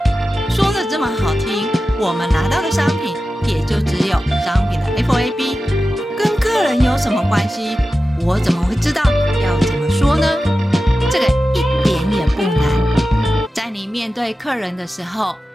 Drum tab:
HH |x-x-x-x-x-x-x-o-|x-x-x-x-x-x-x-o-|x-x-x-x-x-x-x-o-|x-x-x-x-x-x-x-x-|
SD |----o--o---oo---|----o------oo---|----o-------o---|----o-------o---|
BD |o------------o--|o------------o--|o------------o--|o------o-----o--|

HH |x-x-x-x-x-x-x-x-|x-x-x-x-x-x-x-x-|
SD |----o-------o---|--o-o--o----o---|
BD |o------o-----o--|o------o-----o--|